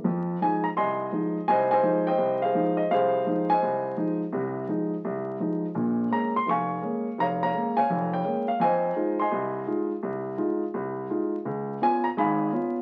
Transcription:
0.04 0.36 F2 medium
0.04 0.36 F3 medium
0.42 0.65 F3 soft
0.42 0.66 G#3 soft
0.42 0.66 D#4 medium
0.42 0.63 G#5 medium
0.64 0.69 A#5 medium
0.77 1.08 C2 medium
0.77 1.44 D#5 medium
0.77 1.45 G#5 medium
0.77 1.44 C6 medium
1.12 1.36 F3 soft
1.12 1.37 G#3 soft
1.12 1.37 D#4 soft
1.48 1.79 C2 medium
1.48 1.72 C5 medium
1.48 1.71 D#5 medium
1.48 1.69 G#5 medium
1.71 2.07 C5 medium
1.71 2.07 D#5 medium
1.71 2.08 G#5 medium
1.83 2.07 F3 soft
1.83 2.08 G#3 soft
1.83 2.08 D#4 medium
2.07 2.42 C5 medium
2.07 2.75 D#5 medium
2.07 2.40 G5 medium
2.18 2.49 C2 medium
2.42 2.92 G#4 medium
2.42 2.92 C5 medium
2.42 2.79 F5 medium
2.55 2.79 F3 soft
2.55 2.79 G#3 soft
2.55 2.79 D#4 medium
2.77 2.89 D#5 medium
2.91 3.21 C2 medium
2.91 3.59 G#4 medium
2.91 3.50 C5 medium
2.91 3.45 F5 medium
3.27 3.51 F3 soft
3.27 3.51 G#3 soft
3.27 3.51 D#4 medium
3.50 4.18 C5 medium
3.50 4.17 D#5 medium
3.50 4.17 G#5 medium
3.62 3.93 C2 medium
3.97 4.21 F3 soft
3.97 4.22 G#3 soft
3.97 4.22 D#4 medium
4.32 4.64 C2 medium
4.32 4.64 C3 medium
4.68 4.93 F3 soft
4.68 4.93 G#3 soft
4.68 4.93 D#4 medium
5.05 5.35 C2 medium
5.40 5.64 F3 soft
5.40 5.64 G#3 soft
5.40 5.65 D#4 soft
5.75 6.06 A#1 medium
5.75 6.06 A#2 medium
6.10 6.35 G#3 soft
6.10 6.35 A#3 soft
6.10 6.35 C#4 medium
6.10 6.33 A#5 medium
6.36 6.47 C6 medium
6.46 6.77 F1 medium
6.46 7.15 C#6 medium
6.50 7.16 F5 medium
6.50 7.16 G#5 medium
6.82 7.06 G#3 soft
6.82 7.06 A#3 soft
6.82 7.07 C#4 medium
7.18 7.49 F1 medium
7.18 7.42 C#5 medium
7.18 7.43 F5 medium
7.18 7.25 A#5 medium
7.43 7.77 C#5 medium
7.43 7.76 F5 medium
7.43 7.75 A#5 medium
7.54 7.78 G#3 soft
7.54 7.78 A#3 soft
7.54 7.78 C#4 medium
7.77 8.13 C#5 medium
7.77 8.44 F5 medium
7.77 8.13 G#5 medium
7.90 8.20 F1 medium
7.90 8.20 F2 medium
8.13 8.58 C#5 medium
8.13 8.50 G5 medium
8.24 8.49 G#3 soft
8.24 8.49 A#3 soft
8.24 8.49 C#4 medium
8.48 8.61 F5 medium
8.60 8.91 F2 medium
8.60 9.29 C5 medium
8.60 9.20 D#5 medium
8.60 9.16 G#5 medium
8.96 9.20 G#3 soft
8.96 9.20 D#4 soft
8.96 9.20 F4 medium
9.20 9.88 D#5 medium
9.20 9.88 G#5 medium
9.20 9.87 C6 medium
9.32 9.63 C2 medium
9.67 9.91 G#3 soft
9.67 9.92 D#4 soft
9.67 9.92 F4 soft
10.03 10.34 C2 medium
10.38 10.62 G#3 soft
10.38 10.62 D#4 soft
10.38 10.63 F4 medium
10.74 11.05 C2 medium
11.10 11.34 G#3 soft
11.10 11.34 D#4 soft
11.10 11.35 F4 medium
11.45 11.76 C#2 medium
11.81 12.05 B3 soft
11.81 12.06 C#4 soft
11.81 12.06 F4 medium
11.81 12.06 G#5 medium
12.04 12.09 A#5 medium
12.17 12.48 G#1 medium
12.17 12.48 G#2 medium
12.17 12.82 F5 medium
12.17 12.82 G#5 medium
12.17 12.72 B5 medium
12.52 12.77 B3 soft
12.52 12.77 C#4 soft
12.52 12.77 F4 medium

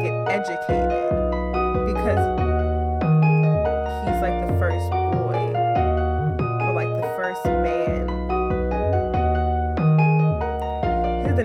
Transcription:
0.00 0.24 A#2 loud
0.00 0.24 G#4 medium
0.00 0.48 A#4 medium
0.00 0.26 F#5 medium
0.00 0.24 G#5 medium
0.00 0.81 D#6 medium
0.00 0.89 D#7 loud
0.05 0.89 D#5 medium
0.26 0.67 A#4 medium
0.26 1.87 F#5 medium
0.26 0.66 A#5 medium
0.48 0.75 A#5 medium
0.69 0.89 B1 loud
0.69 1.50 F4 medium
0.69 1.74 B4 loud
0.69 1.49 F5 loud
0.90 1.95 D#5 medium
1.11 1.72 B1 loud
1.32 2.67 B5 medium
1.53 1.93 F#4 medium
1.53 1.93 F#5 medium
1.53 2.72 D#6 loud
1.74 2.08 B1 loud
1.74 3.79 B4 medium
1.95 2.15 G#4 medium
1.95 2.37 D#5 medium
1.95 2.15 G#5 medium
2.06 2.23 F#2 loud
2.16 2.36 F#4 medium
2.16 2.36 F#5 medium
2.16 2.58 F#5 loud
2.22 2.37 B1 loud
2.38 2.99 D#2 loud
2.38 3.19 F#4 medium
2.38 3.43 D#5 medium
2.38 3.18 F#5 loud
2.59 3.65 F#5 medium
3.01 3.55 D#3 loud
3.01 4.19 D#6 medium
3.22 3.62 G#4 medium
3.22 3.62 G#5 medium
3.22 4.27 D#7 loud
3.43 4.34 D#5 medium
3.54 4.04 D2 loud
3.65 4.05 A#4 medium
3.65 5.26 F#5 medium
3.65 4.04 A#5 medium
3.85 4.70 A#5 medium
4.07 4.47 A#1 loud
4.07 4.88 F4 medium
4.07 5.12 A#4 medium
4.07 4.87 F5 loud
4.28 5.33 D5 medium
4.49 5.10 F2 loud
4.70 6.10 A#5 medium
4.91 5.31 F#4 medium
4.91 5.31 F#5 medium
4.91 5.81 D6 loud
5.12 5.73 A#2 loud
5.12 7.24 A#4 medium
5.33 5.53 G#4 medium
5.33 5.81 D5 medium
5.33 5.53 G#5 medium
5.54 5.74 F4 medium
5.54 6.03 F5 medium
5.54 5.74 F5 medium
5.75 6.19 D#2 loud
5.75 6.57 F#4 medium
5.75 6.81 D#5 loud
5.75 6.56 F#5 loud
5.97 7.02 F#5 medium
6.18 6.30 D#3 loud
6.29 6.39 D#2 loud
6.39 7.00 A#2 loud
6.39 7.57 D#6 medium
6.60 7.00 G#4 medium
6.60 7.00 G#5 medium
6.60 7.65 D#7 loud
6.81 7.66 D#5 medium
7.02 7.43 A#4 medium
7.02 8.63 F#5 medium
7.02 7.42 A#5 medium
7.24 7.51 A#5 medium
7.45 7.65 B1 loud
7.45 8.26 F4 medium
7.45 8.50 B4 medium
7.45 8.25 F5 loud
7.66 8.71 D#5 medium
7.87 8.48 B1 loud
8.08 9.43 B5 medium
8.29 8.69 F#4 medium
8.29 8.69 F#5 medium
8.29 9.48 D#6 loud
8.50 8.84 B1 loud
8.50 10.55 B4 medium
8.71 8.91 G#4 medium
8.71 9.14 D#5 medium
8.71 8.91 G#5 medium
8.82 8.99 F#2 loud
8.93 9.12 F#4 medium
8.93 9.12 F#5 medium
8.93 9.34 F#5 loud
8.98 9.13 B1 loud
9.14 9.75 D#2 loud
9.14 9.95 F#4 medium
9.14 10.19 D#5 medium
9.14 9.94 F#5 loud
9.35 10.41 F#5 medium
9.77 10.32 D#3 loud
9.77 10.95 D#6 medium
9.98 10.38 G#4 medium
9.98 10.38 G#5 medium
9.98 11.04 D#7 loud
10.19 11.10 D#5 medium
10.30 10.80 D2 loud
10.41 10.81 A#4 medium
10.41 11.44 F#5 medium
10.41 10.80 A#5 medium
10.62 11.44 A#5 medium
10.83 11.23 A#1 loud
10.83 11.44 F4 medium
10.83 11.44 A#4 medium
10.83 11.44 F5 loud
11.04 11.44 D5 medium
11.25 11.44 F2 loud

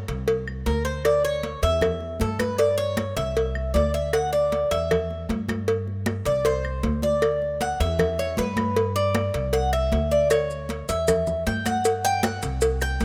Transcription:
0.08 0.62 C2 medium
0.08 cowbell medium
0.28 cowbell loud
0.28 high conga soft
0.47 high conga soft
0.47 claves medium
0.66 1.57 D2 medium
0.66 0.84 A#4 medium
0.66 cowbell medium
0.66 high conga medium
0.85 1.04 C5 medium
1.05 1.24 D5 medium
1.05 cowbell loud
1.05 high conga soft
1.05 claves medium
1.24 1.60 C#5 loud
1.24 high conga soft
1.43 cowbell medium
1.43 high conga medium
1.62 2.17 E2 medium
1.62 2.17 E5 loud
1.62 cowbell medium
1.62 high conga soft
1.81 cowbell loud
1.81 high conga soft
1.81 low conga medium
1.81 claves medium
2.01 high conga soft
2.20 3.11 G2 medium
2.20 2.39 A4 medium
2.20 cowbell medium
2.20 high conga medium
2.39 2.59 B4 medium
2.39 cowbell medium
2.39 high conga medium
2.39 claves medium
2.58 2.77 D5 medium
2.58 cowbell medium
2.58 high conga soft
2.78 3.14 C#5 loud
2.78 high conga soft
2.97 cowbell medium
2.97 high conga loud
2.97 claves medium
3.17 3.71 C2 medium
3.17 3.71 E5 medium
3.17 cowbell medium
3.36 cowbell loud
3.36 high conga soft
3.55 high conga soft
3.55 claves medium
3.74 4.65 D2 medium
3.74 3.93 D5 medium
3.74 cowbell medium
3.74 high conga medium
3.94 4.13 E5 medium
4.13 4.32 F#5 medium
4.13 cowbell loud
4.13 high conga soft
4.13 claves medium
4.33 4.69 D5 medium
4.33 high conga soft
4.52 cowbell medium
4.52 high conga medium
4.71 5.25 E2 medium
4.71 5.25 E5 medium
4.71 cowbell medium
4.71 high conga soft
4.91 cowbell loud
4.91 high conga soft
4.91 low conga medium
4.91 claves medium
5.10 high conga soft
5.29 6.20 G2 medium
5.29 cowbell medium
5.29 high conga medium
5.49 cowbell medium
5.49 high conga medium
5.49 claves medium
5.68 cowbell loud
5.68 high conga soft
5.87 high conga soft
6.06 cowbell medium
6.06 high conga medium
6.06 claves medium
6.25 6.80 C2 medium
6.25 6.45 D5 medium
6.25 cowbell medium
6.45 6.99 C5 medium
6.45 cowbell loud
6.45 high conga soft
6.64 high conga soft
6.64 claves medium
6.83 7.74 D2 medium
6.83 cowbell medium
6.83 high conga medium
7.02 7.57 D5 medium
7.02 high conga medium
7.22 cowbell loud
7.22 high conga soft
7.22 claves medium
7.42 high conga soft
7.61 7.80 F#5 medium
7.61 cowbell medium
7.61 high conga medium
7.80 8.34 E2 medium
7.80 8.34 E5 medium
7.80 cowbell medium
7.80 high conga soft
7.99 cowbell medium
7.99 high conga soft
7.99 low conga medium
7.99 claves medium
8.18 8.38 C#5 medium
8.18 high conga soft
8.37 9.28 G2 medium
8.37 8.92 B4 medium
8.37 cowbell medium
8.37 high conga medium
8.56 cowbell medium
8.56 high conga medium
8.56 claves medium
8.76 cowbell loud
8.76 high conga soft
8.95 9.50 D5 loud
8.95 high conga soft
9.15 cowbell medium
9.15 high conga medium
9.15 claves medium
9.34 9.88 C2 medium
9.34 cowbell medium
9.53 9.72 F#5 loud
9.53 cowbell loud
9.53 high conga soft
9.73 10.27 E5 medium
9.73 high conga soft
9.73 claves medium
9.92 10.83 D2 medium
9.92 cowbell medium
9.92 high conga medium
10.11 10.30 D5 medium
10.30 10.84 C#5 medium
10.30 cowbell loud
10.30 high conga soft
10.30 claves medium
10.30 maracas medium
10.50 high conga soft
10.50 maracas soft
10.69 cowbell medium
10.69 high conga medium
10.69 maracas soft
10.89 11.43 E2 medium
10.89 11.43 E5 medium
10.89 cowbell medium
10.89 high conga soft
10.89 maracas medium
11.08 cowbell loud
11.08 high conga soft
11.08 low conga medium
11.08 claves medium
11.08 maracas medium
11.27 high conga soft
11.27 low conga medium
11.27 maracas soft
11.47 12.37 G2 medium
11.47 11.65 G5 loud
11.47 cowbell medium
11.47 high conga medium
11.47 maracas soft
11.66 12.20 F#5 medium
11.66 cowbell medium
11.66 high conga medium
11.66 claves medium
11.66 maracas medium
11.85 cowbell loud
11.85 high conga soft
11.85 maracas medium
12.04 12.23 G5 loud
12.04 high conga soft
12.04 maracas soft
12.23 12.78 F#5 medium
12.23 cowbell medium
12.23 high conga loud
12.23 claves medium
12.23 maracas soft
12.42 12.97 C2 medium
12.42 cowbell medium
12.42 maracas medium
12.61 cowbell loud
12.61 high conga soft
12.61 maracas medium
12.81 13.04 G5 loud
12.81 high conga soft
12.81 claves medium
12.81 maracas soft
13.00 13.04 D2 medium
13.00 cowbell medium
13.00 high conga medium
13.00 maracas soft

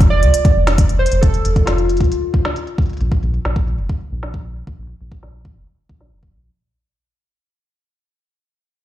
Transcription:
0.00 0.24 F1 medium
0.00 kick loud
0.00 closed hi-hat soft
0.10 0.74 D5 loud
0.23 0.31 C2 loud
0.23 closed hi-hat soft
0.34 closed hi-hat medium
0.45 kick loud
0.45 closed hi-hat soft
0.56 1.07 F1 loud
0.67 snare loud
0.67 closed hi-hat soft
0.78 kick loud
0.78 closed hi-hat loud
0.89 closed hi-hat soft
0.99 1.23 C5 loud
1.06 closed hi-hat medium
1.12 1.20 F1 medium
1.12 closed hi-hat soft
1.21 1.39 F1 loud
1.21 1.68 A4 loud
1.21 kick loud
1.21 closed hi-hat medium
1.34 closed hi-hat soft
1.45 1.61 F1 loud
1.45 closed hi-hat medium
1.56 kick loud
1.56 closed hi-hat soft
1.66 2.02 F1 medium
1.66 2.73 F4 medium
1.66 snare loud
1.66 closed hi-hat medium
1.78 closed hi-hat soft
1.89 closed hi-hat medium
1.97 2.08 C2 loud
1.97 kick loud
1.97 closed hi-hat medium
2.01 closed hi-hat soft
2.04 closed hi-hat soft
2.12 closed hi-hat medium
2.34 kick loud
2.45 snare loud
2.45 closed hi-hat soft
2.56 closed hi-hat medium
2.67 closed hi-hat soft
2.78 kick loud
2.78 closed hi-hat soft
2.82 closed hi-hat soft
2.86 closed hi-hat soft
2.90 closed hi-hat soft
2.93 closed hi-hat medium
2.97 closed hi-hat medium
3.01 3.17 A#1 loud
3.01 closed hi-hat medium
3.12 kick loud
3.12 closed hi-hat soft
3.23 3.39 A#1 loud
3.23 closed hi-hat medium
3.34 closed hi-hat soft
3.45 3.80 A#1 medium
3.45 snare loud
3.45 closed hi-hat medium
3.56 kick loud
3.56 closed hi-hat soft
3.59 closed hi-hat soft
3.62 closed hi-hat soft
3.65 closed hi-hat soft
3.67 closed hi-hat medium
3.70 closed hi-hat soft
3.73 closed hi-hat soft
3.76 3.86 F1 loud
3.76 closed hi-hat soft
3.78 closed hi-hat soft
3.84 closed hi-hat soft
3.89 kick loud
3.89 closed hi-hat medium
3.95 closed hi-hat soft
4.01 closed hi-hat soft
4.12 4.62 A#1 loud
4.23 snare loud
4.23 closed hi-hat soft
4.34 kick loud
4.45 closed hi-hat soft
4.56 closed hi-hat medium
4.67 4.75 A#1 medium
4.67 kick loud
4.78 4.94 A#1 medium
4.78 closed hi-hat soft
4.81 closed hi-hat soft
4.83 closed hi-hat medium
4.85 closed hi-hat medium
4.87 closed hi-hat medium
4.89 closed hi-hat soft
5.01 5.17 A#1 loud
5.01 closed hi-hat medium
5.12 kick loud
5.23 5.58 A#1 medium
5.23 snare loud
5.23 closed hi-hat medium
5.45 kick loud
5.45 closed hi-hat soft
5.48 closed hi-hat soft
5.51 closed hi-hat soft
5.53 5.64 F1 loud
5.53 closed hi-hat soft
5.56 closed hi-hat soft
5.59 closed hi-hat soft
5.62 closed hi-hat soft
5.64 closed hi-hat medium
5.67 closed hi-hat medium
5.78 closed hi-hat soft
5.89 6.13 A#1 medium
5.89 kick loud
6.01 snare loud
6.12 6.35 F1 medium
6.12 closed hi-hat medium
6.23 kick loud
6.34 6.50 A#1 loud
6.34 closed hi-hat medium

